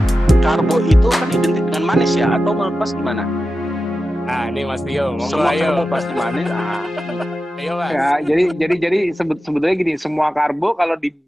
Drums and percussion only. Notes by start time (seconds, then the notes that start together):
0.09 closed hi-hat
0.29 kick, closed hi-hat
0.71 closed hi-hat
0.91 kick
1.12 clap, closed hi-hat
1.32 closed hi-hat
1.44 closed hi-hat
1.74 closed hi-hat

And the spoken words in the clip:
karbo itu kan identik dengan manis ya? Atau menurut Mas gimana? Ah, ini Mas Tio. Monggo, semua ayo. karbo pasti manis. Ah. ayo, Mas. Ya, jadi jadi jadi sebut sebetulnya gini, semua karbo kalau di,